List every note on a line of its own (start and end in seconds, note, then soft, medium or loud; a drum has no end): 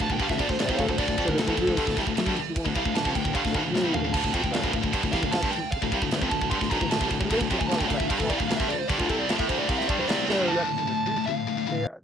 0.00 0.09 D2 medium
0.00 0.09 A2 medium
0.00 0.10 A5 loud
0.00 crash medium
0.10 0.19 D2 medium
0.10 0.18 D2 medium
0.10 0.19 A2 medium
0.10 0.20 G5 medium
0.10 kick medium
0.19 0.28 G2 loud
0.19 0.29 G2 medium
0.19 0.28 D3 loud
0.19 0.31 F5 medium
0.19 kick medium
0.19 crash medium
0.29 0.37 D2 medium
0.29 0.38 D2 medium
0.29 0.38 A2 medium
0.29 0.40 E5 medium
0.29 kick medium
0.29 snare soft
0.38 0.48 D2 medium
0.38 0.48 A2 loud
0.38 0.50 D5 medium
0.38 kick medium
0.38 crash medium
0.49 0.57 D2 medium
0.49 0.58 D2 medium
0.49 0.58 A2 medium
0.49 0.59 C5 medium
0.49 kick medium
0.59 0.68 D2 medium
0.59 0.69 A2 medium
0.59 0.69 D5 medium
0.59 snare loud
0.59 crash medium
0.69 0.78 C2 medium
0.69 0.78 C3 medium
0.69 0.78 G3 loud
0.69 0.79 C5 medium
0.69 kick loud
0.78 0.87 D2 medium
0.78 0.88 D2 medium
0.78 0.88 A2 medium
0.78 0.89 A4 medium
0.78 kick medium
0.78 crash medium
0.89 0.98 D2 medium
0.89 0.97 D2 medium
0.89 0.98 A2 medium
0.89 0.98 C5 medium
0.89 kick medium
0.98 1.07 D2 medium
0.98 1.08 D2 loud
0.98 1.08 A2 loud
0.98 1.26 D5 medium
0.98 kick loud
0.98 crash medium
1.08 1.17 D2 medium
1.08 1.18 A2 medium
1.08 kick medium
1.17 1.27 F2 medium
1.17 1.27 C3 loud
1.17 kick medium
1.17 crash medium
1.28 1.37 D2 medium
1.28 1.36 D2 medium
1.28 1.37 A2 medium
1.28 1.38 A#4 medium
1.28 kick medium
1.37 1.46 D2 medium
1.37 1.47 D2 medium
1.37 1.46 A2 medium
1.37 1.93 A4 medium
1.37 snare loud
1.37 crash medium
1.47 1.56 D2 loud
1.47 1.57 D2 loud
1.47 1.57 A2 loud
1.47 kick loud
1.57 1.66 D2 medium
1.57 1.66 A2 medium
1.57 kick medium
1.57 crash medium
1.67 1.76 D2 medium
1.67 1.77 A2 medium
1.67 kick medium
1.77 1.85 G2 loud
1.77 1.86 G2 medium
1.77 1.85 D3 loud
1.77 kick loud
1.77 crash medium
1.86 1.96 D2 medium
1.86 1.96 A2 medium
1.86 kick loud
1.86 snare soft
1.96 2.06 C2 loud
1.96 2.06 C3 medium
1.96 2.06 G3 loud
1.96 kick medium
1.96 snare soft
1.96 crash medium
2.06 2.14 D2 medium
2.06 2.15 D2 medium
2.06 2.14 A2 medium
2.06 kick medium
2.15 2.25 D2 medium
2.15 2.26 A2 medium
2.15 snare loud
2.15 crash medium
2.26 2.35 G2 medium
2.26 2.36 D3 loud
2.26 kick loud
2.36 crash medium
2.56 kick loud
2.56 crash medium
2.65 2.74 D2 medium
2.65 2.75 D2 medium
2.65 2.75 A2 medium
2.65 kick medium
2.75 2.85 C2 medium
2.75 2.84 C3 loud
2.75 2.85 G3 loud
2.75 2.95 F5 medium
2.75 kick medium
2.75 crash medium
2.85 2.93 D2 medium
2.85 2.94 D2 medium
2.85 2.94 A2 medium
2.85 kick medium
2.94 3.04 D2 medium
2.94 3.05 A2 medium
2.94 3.14 A5 loud
2.94 snare loud
2.94 crash medium
3.05 3.14 F2 medium
3.05 3.14 F2 loud
3.05 3.15 C3 medium
3.05 kick loud
3.15 3.23 D2 medium
3.15 3.24 D2 medium
3.15 3.24 A2 medium
3.15 3.34 G5 loud
3.15 kick medium
3.15 crash medium
3.24 3.33 D2 medium
3.24 3.34 D2 medium
3.24 3.34 A2 medium
3.24 kick medium
3.33 3.43 G2 loud
3.33 3.44 G2 medium
3.33 3.44 D3 loud
3.33 3.54 F5 medium
3.33 kick loud
3.33 crash medium
3.44 3.53 D2 medium
3.44 3.54 D2 medium
3.44 3.53 A2 medium
3.44 kick medium
3.44 snare soft
3.54 3.64 D2 medium
3.54 3.63 D2 medium
3.54 3.64 A2 loud
3.54 kick medium
3.54 crash medium
3.64 3.73 D2 medium
3.64 3.73 A2 medium
3.74 3.83 D2 medium
3.74 3.84 A2 medium
3.74 snare medium
3.84 3.93 C2 medium
3.84 3.93 C3 medium
3.84 3.94 G3 loud
3.94 4.03 D2 medium
3.94 4.03 A2 medium
3.94 4.13 F5 medium
3.94 floor tom medium
4.04 4.13 D2 medium
4.04 4.14 A2 medium
4.13 4.23 D2 loud
4.13 4.23 D2 medium
4.13 4.24 A2 loud
4.13 4.32 A5 loud
4.13 kick loud
4.13 splash medium
4.13 crash medium
4.24 4.33 D2 medium
4.24 4.34 D2 medium
4.24 4.34 A2 medium
4.24 kick medium
4.33 4.43 F2 loud
4.33 4.43 F2 medium
4.33 4.44 C3 loud
4.33 4.52 G5 medium
4.33 kick medium
4.33 crash medium
4.44 4.53 D2 medium
4.44 4.52 D2 medium
4.44 4.52 A2 medium
4.44 kick medium
4.52 4.61 D2 medium
4.52 4.63 D2 medium
4.52 4.62 A2 medium
4.52 4.72 F5 medium
4.52 snare loud
4.52 crash medium
4.62 4.72 D2 loud
4.62 4.73 D2 loud
4.62 4.72 A2 loud
4.62 kick loud
4.73 4.81 D2 medium
4.73 4.82 D2 medium
4.73 4.82 A2 medium
4.73 kick loud
4.73 crash medium
4.82 4.92 D2 medium
4.82 4.93 A2 medium
4.82 kick medium
4.93 5.02 G2 loud
4.93 5.02 G2 medium
4.93 5.03 D3 loud
4.93 kick loud
4.93 crash medium
5.03 5.12 D2 medium
5.03 5.13 A2 medium
5.03 kick medium
5.12 5.22 C2 medium
5.12 5.22 C3 medium
5.12 5.22 G3 loud
5.12 5.32 F5 loud
5.12 kick medium
5.12 snare soft
5.12 crash medium
5.22 5.32 D2 medium
5.22 5.32 A2 medium
5.22 kick medium
5.31 5.42 D2 medium
5.31 5.43 A2 medium
5.31 5.51 A5 loud
5.31 snare loud
5.31 crash medium
5.43 5.52 G2 medium
5.43 5.52 D3 loud
5.43 kick loud
5.51 5.71 G5 loud
5.51 crash medium
5.71 5.91 F5 medium
5.71 kick loud
5.71 crash medium
5.82 5.91 D2 medium
5.82 5.92 A2 medium
5.82 kick medium
5.92 6.01 C2 medium
5.92 6.01 C3 medium
5.92 6.02 G3 loud
5.92 kick medium
5.92 crash medium
6.02 6.11 D2 medium
6.02 6.11 A2 medium
6.02 kick medium
6.11 6.21 D2 medium
6.11 6.22 A2 medium
6.11 snare loud
6.11 crash medium
6.21 6.31 F2 medium
6.21 6.31 F2 loud
6.21 6.31 C3 loud
6.21 kick loud
6.30 6.40 D2 medium
6.30 6.41 D2 medium
6.30 6.41 A2 medium
6.30 6.50 A5 loud
6.30 kick medium
6.30 crash medium
6.41 6.51 D2 medium
6.41 6.50 D2 medium
6.41 6.51 A2 medium
6.41 kick medium
6.50 6.60 G2 loud
6.50 6.60 D3 loud
6.50 6.70 C6 loud
6.50 kick loud
6.50 crash medium
6.61 6.69 D2 medium
6.61 6.70 D2 medium
6.61 6.70 A2 medium
6.61 kick medium
6.61 snare soft
6.70 6.79 D2 medium
6.70 6.80 D2 loud
6.70 6.80 A2 loud
6.70 6.90 A#5 loud
6.70 kick medium
6.70 crash medium
6.81 6.90 D2 medium
6.81 6.90 A2 medium
6.81 kick medium
6.90 7.00 D2 medium
6.90 7.01 A2 medium
6.90 7.02 A5 loud
6.90 snare loud
6.90 crash medium
7.00 7.10 C2 medium
7.00 7.10 C3 medium
7.00 7.10 G3 loud
7.00 kick loud
7.11 7.20 D2 medium
7.11 7.19 D2 medium
7.11 7.20 A2 medium
7.11 kick medium
7.11 crash medium
7.20 7.30 D2 medium
7.20 7.28 D2 medium
7.20 7.29 A2 medium
7.20 kick medium
7.30 7.39 D2 loud
7.30 7.40 D2 medium
7.30 7.39 A2 loud
7.30 kick loud
7.30 crash medium
7.41 7.50 D2 medium
7.41 7.50 A2 medium
7.41 kick medium
7.50 7.59 F2 loud
7.50 7.60 F2 loud
7.50 7.59 C3 loud
7.50 kick medium
7.50 crash medium
7.60 7.68 D2 medium
7.60 7.69 D2 medium
7.60 7.68 A2 medium
7.60 7.67 G#5 medium
7.60 kick medium
7.67 7.77 D2 medium
7.67 7.79 D2 medium
7.67 7.78 A2 medium
7.67 7.79 A5 loud
7.67 crash medium
7.73 snare loud
7.78 7.88 D2 loud
7.78 7.90 D2 loud
7.78 7.88 A2 loud
7.78 7.87 G5 loud
7.78 kick loud
7.88 7.98 D2 medium
7.88 7.99 D2 medium
7.88 7.99 A2 medium
7.88 7.97 F5 loud
7.88 kick medium
7.88 crash medium
7.97 8.09 D2 medium
7.97 8.10 A2 medium
7.97 8.07 E5 medium
7.97 kick medium
8.08 8.18 G2 loud
8.08 8.19 G2 loud
8.08 8.19 D3 loud
8.08 8.19 F5 loud
8.08 kick loud
8.08 crash medium
8.17 8.29 D2 medium
8.17 8.29 A2 medium
8.17 8.28 A4 medium
8.17 kick medium
8.29 8.39 C2 loud
8.29 8.39 C3 medium
8.29 8.39 G3 medium
8.29 8.39 D5 loud
8.29 kick medium
8.29 crash medium
8.37 8.48 D2 medium
8.37 8.49 A2 medium
8.37 8.47 F5 loud
8.37 kick medium
8.48 8.59 D2 medium
8.48 8.59 A2 medium
8.48 8.57 F5 loud
8.48 snare loud
8.48 crash loud
8.57 8.69 G2 medium
8.57 8.69 D3 loud
8.57 8.68 E5 medium
8.57 kick loud
8.68 8.79 D5 loud
8.68 crash medium
8.79 8.88 C5 medium
8.88 8.98 G2 loud
8.88 8.99 G2 medium
8.88 8.99 D3 loud
8.88 8.98 D5 loud
8.88 kick loud
8.88 crash medium
8.98 9.08 D2 loud
8.98 9.09 D2 loud
8.98 9.09 A2 loud
8.98 9.08 F4 medium
8.98 kick medium
9.09 9.28 C2 loud
9.09 9.28 C3 medium
9.09 9.29 G3 loud
9.09 9.29 C4 loud
9.09 9.19 A4 medium
9.09 kick medium
9.09 crash medium
9.19 9.29 D5 medium
9.28 9.38 F2 medium
9.28 9.38 F2 loud
9.28 9.39 C3 loud
9.28 9.39 F5 loud
9.28 snare loud
9.28 crash medium
9.39 9.48 A2 medium
9.39 9.48 A2 loud
9.39 9.48 E3 loud
9.39 9.49 E5 medium
9.39 kick loud
9.48 9.67 D2 loud
9.48 9.68 D2 loud
9.48 9.68 A2 loud
9.48 9.69 D3 loud
9.48 9.58 C5 loud
9.48 kick medium
9.48 crash medium
9.59 9.68 D5 medium
9.68 9.87 C2 loud
9.68 9.87 C3 loud
9.68 9.88 G3 loud
9.68 9.88 C4 loud
9.68 9.78 F5 loud
9.68 kick loud
9.68 crash medium
9.78 9.88 E5 medium
9.78 snare soft
9.88 10.08 G2 medium
9.88 10.07 G2 loud
9.88 10.08 D3 medium
9.88 10.07 G3 loud
9.88 9.98 D5 loud
9.88 kick loud
9.88 crash medium
9.99 10.08 C5 medium
10.07 10.26 C2 loud
10.07 10.27 C3 medium
10.07 10.28 G3 loud
10.07 10.28 C4 loud
10.07 10.20 D5 loud
10.07 snare loud
10.07 crash medium
10.27 10.37 D2 loud
10.27 10.38 A2 loud
10.27 snare medium
10.38 10.47 G2 loud
10.38 10.47 G2 medium
10.38 10.47 D3 loud
10.47 10.66 D2 medium
10.47 10.66 A2 loud
10.47 10.67 D3 loud
10.47 11.30 A5 loud
10.67 10.77 D2 medium
10.67 10.77 A2 medium
10.78 10.86 D2 medium
10.78 10.86 A2 medium
10.87 11.05 D2 medium
10.87 11.05 A2 medium
11.06 11.16 D2 medium
11.06 11.15 A2 medium
11.16 11.26 D2 medium
11.16 11.27 A2 medium
11.26 11.45 D2 medium
11.26 11.46 A2 medium
11.26 11.87 F5 loud
11.47 11.56 D2 medium
11.47 11.56 A2 medium
11.57 11.66 D2 medium
11.57 11.66 A2 medium
11.67 11.85 D2 medium
11.67 11.85 A2 medium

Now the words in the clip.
There's groups set up. So there's a real, the community wants to change this. They know that we can do better. And we have seen some success. But if, if a local authority, like in Cork situation, it's a dereliction of duty. They are,